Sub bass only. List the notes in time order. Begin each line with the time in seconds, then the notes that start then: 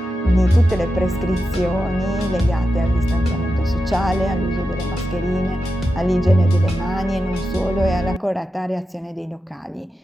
0.25 B1
0.50 E2
0.68 F#1
2.39 A#1
3.25 G#1
3.68 F#1
6.25 F#2
6.68 E1
7.54 E1